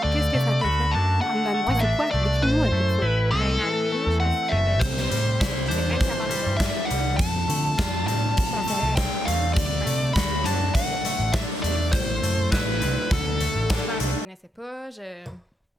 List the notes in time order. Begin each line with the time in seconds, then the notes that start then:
Already playing: A3
0.03 D2 D3 D5
0.34 C3 A3
0.61 D2 F#4 B5
0.91 F#2 D4 A5
1.21 D3 F#5
1.54 A3
1.69 A1
1.80 D4 E5
2.11 C2 A3 D5
2.42 A1 A2 C5
2.72 F#2 A3
3.02 A1 E4 B4
3.31 C2 C4 A4
3.63 E3
3.92 A3
4.07 E2
4.20 C4 F#5
4.48 A3 E5
4.52 F#1
4.79 C2 C3 C5, kick, closed hi-hat
4.97 snare
5.10 A2 G3, closed hi-hat
5.40 C2 E4, kick, snare, closed hi-hat
5.68 E2 D4 C5, closed hi-hat
6.00 E3, kick, closed hi-hat
6.29 G3, closed hi-hat
6.46 G2
6.57 D4 E5, kick, closed hi-hat
6.61 snare
6.85 G3 F#5
6.91 C2, closed hi-hat
7.17 F2 A5, kick, closed hi-hat
7.48 D3 A3, closed hi-hat
7.78 F2 F4, kick, snare, closed hi-hat
8.07 A2 C4 A5, closed hi-hat
8.37 kick, closed hi-hat
8.67 A3, closed hi-hat
8.83 C2
8.96 C4 G5, kick, snare, closed hi-hat
9.25 E2 A3 F5, closed hi-hat
9.53 D2 D3 D5, kick, closed hi-hat
9.85 C3 A3, closed hi-hat
10.14 D2 F#4 B5, kick, snare, closed hi-hat
10.44 F#2 D4 A5, closed hi-hat
10.75 D3 F#5, kick, closed hi-hat
11.05 A3, closed hi-hat
11.19 A1
11.33 D4 E5, kick, snare, closed hi-hat
11.63 E2 A3 D5, closed hi-hat
11.92 A1 A2 C5, kick, closed hi-hat
12.22 F#2 A3, closed hi-hat
12.52 A1 E4 B4, kick, snare, closed hi-hat
12.82 C2 C4, closed hi-hat
13.11 D2 D3 A4, kick, closed hi-hat
13.41 A3, closed hi-hat
13.55 A1
13.70 D4, kick, snare, closed hi-hat
14.00 C2 A3, closed hi-hat